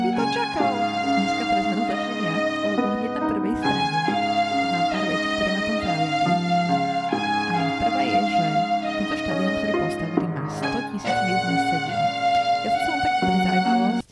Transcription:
Already playing: felt piano C#2 F#3 A#3, violin section F#5
0.17 felt piano C#2, violin section G#5
0.60 felt piano G#2, violin section F5
1.04 felt piano C#3
1.91 violin section D#5
2.78 felt piano B3
3.21 felt piano D#4
3.65 felt piano C#2, violin section G#5
4.08 felt piano G#2, violin section F5
4.51 felt piano C#3
4.95 violin section D#5
5.82 violin section F5
6.26 felt piano F3
6.69 felt piano C#2
7.12 felt piano G#2, violin section G#5
7.56 felt piano C#3, violin section F5
8.86 violin section D#5
9.31 felt piano C#4
9.74 felt piano F4
10.17 felt piano G#1 G#2
10.61 felt piano C#2, violin section G#5
11.04 felt piano A#2, violin section F#5
11.48 felt piano C#3
11.92 violin section F5
12.79 violin section F#5
13.22 felt piano F#3
13.65 felt piano A#3

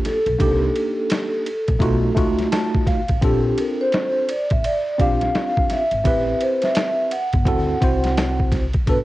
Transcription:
Already playing: tine electric piano A#3 D4 F4 G4
0.05 vibraphone A4, snare, ride
0.26 upright bass B1, ride
0.38 upright bass C2, tine electric piano A#3 D4 D#4 G4, kick, ride
0.76 ride
1.10 snare, hi-hat pedal, ride
1.46 ride
1.68 upright bass A#1, kick, ride
1.79 upright bass B1, tine electric piano A3 D#4 F4 F#4, kick, ride
2.15 upright bass C#2, tine electric piano A3 D#4 F4 F#4, kick, ride
2.39 snare, ride
2.52 tine electric piano A5, snare, hi-hat pedal, ride
2.75 kick
2.87 tine electric piano F5, kick, snare, ride
3.08 upright bass A1, kick, ride
3.21 upright bass A#1, tine electric piano C4 D4 F4 A4, vibraphone G4, kick, ride
3.58 vibraphone A#4, ride
3.81 vibraphone C5
3.92 snare, hi-hat pedal, ride
4.29 vibraphone D5, ride
4.50 upright bass A1, vibraphone E5, kick, ride
4.64 vibraphone D5, ride
4.98 upright bass A#1, tine electric piano C4 D4 F4 G4, vibraphone F5, kick, ride
5.21 snare, ride
5.35 snare, hi-hat pedal, ride
5.57 kick
5.70 vibraphone E5, snare, ride
5.91 upright bass G#1, ride
6.04 upright bass A1, tine electric piano C4 E4 G4 B4, kick, ride
6.41 vibraphone C5, ride
6.62 vibraphone E5, snare, ride
6.75 snare, hi-hat pedal, ride
7.11 vibraphone F#5, ride
7.33 upright bass G1, kick, ride
7.45 upright bass D2, tine electric piano C4 E4 F#4 A4, kick, ride
7.81 upright bass C2, tine electric piano C4 E4 F#4 C5, kick, ride
8.04 snare, ride
8.17 snare, hi-hat pedal, ride
8.40 kick
8.52 kick, snare, ride
8.73 kick, ride
8.86 upright bass G1, tine electric piano B2 D4 F#4 A4, vibraphone B4, kick, ride

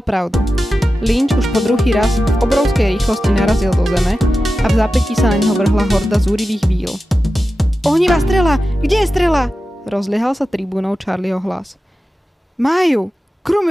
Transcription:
0.33 fm bass G1, synth stab A#3 D4 F4 G4, analog synth pad A#4 F5 G5 D6, kick, closed hi-hat
0.47 closed hi-hat
0.58 synth arpeggio sound F4, open hi-hat
0.71 fm bass G1, synth arpeggio sound G4, closed hi-hat
0.82 synth arpeggio sound A#4, kick, closed hi-hat, low conga
1.06 fm bass F1, open hi-hat
1.20 closed hi-hat
1.30 synth stab A#3 D4 F4 G4, synth arpeggio sound D5, kick, closed hi-hat
1.44 synth arpeggio sound A#4, closed hi-hat, low conga
1.54 synth pluck A#4, open hi-hat, high conga
1.68 synth pluck A#4, closed hi-hat
1.79 synth pluck G4, kick, closed hi-hat
1.92 synth arpeggio sound G4, synth pluck G4, closed hi-hat, high conga
2.03 fm bass G1, synth arpeggio sound F4, open hi-hat
2.17 closed hi-hat, high conga
2.27 synth stab A#3 D4 F4 G4, kick, closed hi-hat
2.41 fm bass F1, closed hi-hat
2.52 synth arpeggio sound F4, synth pluck C5, open hi-hat
2.65 fm bass G1, synth arpeggio sound G4, closed hi-hat
2.75 synth arpeggio sound A#4, kick, closed hi-hat, low conga
3.00 fm bass F1, open hi-hat
3.13 closed hi-hat
3.23 synth stab A#3 D4 F4 G4, synth arpeggio sound D5, kick, closed hi-hat
3.38 synth arpeggio sound A#4, synth pluck A#4, closed hi-hat, high conga, low conga
3.48 fm bass D1, synth pluck A#4, kick, open hi-hat
3.62 fm bass G1, closed hi-hat
3.73 kick, closed hi-hat
3.86 synth arpeggio sound G4, closed hi-hat
3.97 fm bass D#1, synth arpeggio sound F#4, analog synth pad D#5 F#5 C#6, open hi-hat
4.10 closed hi-hat
4.20 fm bass D#1, synth stab A#3 C#4 D#4 F#4, kick, closed hi-hat
4.34 closed hi-hat
4.45 synth arpeggio sound F#4, open hi-hat
4.59 fm bass D#1, synth arpeggio sound A#4, closed hi-hat
4.69 synth arpeggio sound C#5, kick, closed hi-hat, low conga
4.93 fm bass C#2, open hi-hat
5.07 closed hi-hat
5.17 synth stab A#3 C#4 D#4 F#4, synth arpeggio sound D#5, kick, closed hi-hat
5.31 synth arpeggio sound C#5, closed hi-hat, low conga
5.42 synth pluck F#4, open hi-hat, high conga
5.55 synth pluck F#4, closed hi-hat
5.66 synth pluck D#4, kick, closed hi-hat
5.79 synth arpeggio sound A#4, closed hi-hat, high conga
5.90 fm bass D#1, synth arpeggio sound F#4, open hi-hat
6.04 closed hi-hat, high conga
6.14 kick, closed hi-hat
6.28 closed hi-hat
6.39 open hi-hat
6.52 closed hi-hat
6.63 kick, closed hi-hat, low conga
6.87 open hi-hat
7.00 closed hi-hat
7.11 kick, closed hi-hat
7.24 closed hi-hat, high conga, low conga
7.35 kick, open hi-hat
7.49 closed hi-hat
7.60 kick, closed hi-hat
7.73 closed hi-hat
7.84 open hi-hat, low conga
7.97 closed hi-hat
8.07 fm bass G1, synth stab A#3 D4 F4 G4, synth arpeggio sound F4, analog synth pad G4 A#4 D5 F5 A#5, snare, clap, floor tom

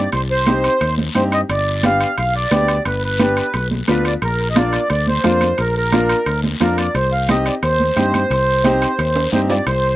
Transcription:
0.12 fingered electric bass C2, accordion C5, high conga, high timbale, long guiro
0.31 accordion C5
0.46 upright piano C4 D#4 G4, high conga, high timbale, short guiro
0.64 high timbale, short guiro
0.81 fingered electric bass D#2, high conga, high timbale, long guiro
0.98 high conga
1.15 fingered electric bass G2, upright piano C4 D#4 G4, accordion C5, high conga, high timbale, short guiro
1.32 accordion D#5, high timbale, short guiro
1.49 fingered electric bass G1, accordion D5, high conga, high timbale, long guiro
1.83 upright piano B3 D4 G4, accordion F5, high conga, high timbale, short guiro
2.00 high timbale, short guiro
2.18 fingered electric bass B1, accordion F5, high conga, high timbale, long guiro
2.36 accordion D5
2.51 fingered electric bass D2, upright piano B3 D4 G4, high conga, high timbale, short guiro
2.68 high timbale, short guiro
2.85 fingered electric bass G1, accordion B4, high conga, high timbale, long guiro
3.04 accordion B4
3.19 upright piano B3 D4 G4, high conga, high timbale, short guiro
3.37 high timbale, short guiro
3.54 fingered electric bass B1, high conga, high timbale, long guiro
3.71 high conga
3.88 fingered electric bass D2, upright piano B3 D4 F4, accordion B4, high conga, high timbale, short guiro
4.05 accordion D5, high timbale, short guiro
4.22 fingered electric bass A#1, accordion A#4, high conga, high timbale, long guiro
4.50 accordion D#5
4.55 upright piano A#3 D4 F4, accordion D5, high conga, high timbale, short guiro
4.73 high timbale, short guiro
4.90 fingered electric bass D2, accordion D5, high conga, high timbale, long guiro
5.07 accordion C5, high conga
5.24 fingered electric bass F2, upright piano A#3 D4 F4, high conga, high timbale, low timbale, short guiro
5.41 high conga, high timbale, short guiro
5.58 fingered electric bass A#1, accordion A#4, high conga, high timbale, long guiro
5.77 accordion A#4
5.92 upright piano A#3 D4 F4, high conga, high timbale, short guiro
6.09 high timbale, short guiro
6.26 fingered electric bass D2, high conga, high timbale, long guiro
6.44 high conga
6.60 fingered electric bass F2, upright piano A#3 D4 F4, accordion A#4, high conga, high timbale, short guiro
6.78 accordion D5, high timbale, short guiro
6.94 fingered electric bass C2, accordion C5, high conga, high timbale, long guiro
7.12 accordion F5
7.29 upright piano C4 D#4 G4, accordion D#5, high conga, high timbale, short guiro
7.46 accordion D5, high timbale, short guiro
7.63 fingered electric bass D#2, accordion C5, high conga, high timbale, long guiro
7.80 high conga
7.96 fingered electric bass G2, upright piano C4 D#4 G4, high conga, high timbale, short guiro
8.14 high conga, high timbale, short guiro
8.30 fingered electric bass C2, high conga, high timbale, long guiro
8.64 upright piano C4 D#4 G4, high conga, high timbale, short guiro
8.82 high timbale, short guiro
8.99 fingered electric bass D#2, high conga, high timbale, long guiro
9.16 high timbale
9.32 fingered electric bass G2, upright piano C4 D#4 G4, accordion C5, high conga, short guiro
9.49 accordion D5, low timbale, short guiro
9.66 fingered electric bass C2, accordion C5, high conga, high timbale, long guiro

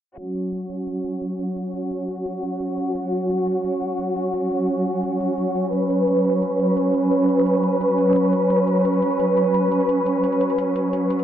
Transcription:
0.18 string section F#3 C#4 F#4, closed hi-hat
0.35 closed hi-hat
0.53 closed hi-hat
0.61 closed hi-hat
0.70 closed hi-hat
0.79 closed hi-hat
0.87 closed hi-hat
1.05 closed hi-hat
1.22 closed hi-hat
1.39 closed hi-hat
1.48 closed hi-hat
1.57 closed hi-hat
1.74 closed hi-hat
1.91 closed hi-hat
2.00 closed hi-hat
2.09 closed hi-hat
2.17 closed hi-hat
2.26 closed hi-hat
2.43 closed hi-hat
2.61 closed hi-hat
2.78 closed hi-hat
2.87 closed hi-hat
2.95 closed hi-hat
3.13 closed hi-hat
3.30 closed hi-hat
3.39 closed hi-hat
3.47 closed hi-hat
3.56 closed hi-hat
3.65 closed hi-hat
3.82 closed hi-hat
3.99 closed hi-hat
4.17 closed hi-hat
4.25 closed hi-hat
4.34 closed hi-hat
4.51 closed hi-hat
4.69 closed hi-hat
4.77 closed hi-hat
4.86 closed hi-hat
4.95 closed hi-hat
5.03 closed hi-hat
5.21 closed hi-hat
5.38 closed hi-hat
5.56 closed hi-hat
5.64 closed hi-hat
5.73 string section B4, closed hi-hat
5.90 closed hi-hat
6.08 closed hi-hat
6.16 closed hi-hat
6.25 closed hi-hat
6.34 closed hi-hat
6.42 closed hi-hat
6.60 closed hi-hat
6.77 closed hi-hat
6.94 closed hi-hat
7.03 closed hi-hat
7.12 closed hi-hat
7.29 closed hi-hat
7.46 closed hi-hat
7.55 closed hi-hat
7.64 closed hi-hat
7.72 closed hi-hat
7.81 closed hi-hat
7.98 closed hi-hat
8.16 closed hi-hat
8.33 closed hi-hat
8.42 closed hi-hat
8.50 closed hi-hat
8.68 closed hi-hat
8.85 closed hi-hat
8.94 closed hi-hat
9.02 closed hi-hat
9.11 closed hi-hat
9.20 closed hi-hat
9.37 closed hi-hat
9.54 closed hi-hat
9.72 closed hi-hat
9.80 closed hi-hat
9.89 closed hi-hat
10.06 closed hi-hat
10.24 closed hi-hat
10.32 closed hi-hat
10.41 closed hi-hat
10.50 closed hi-hat
10.58 closed hi-hat
10.76 closed hi-hat
10.93 closed hi-hat
11.10 closed hi-hat
11.19 closed hi-hat

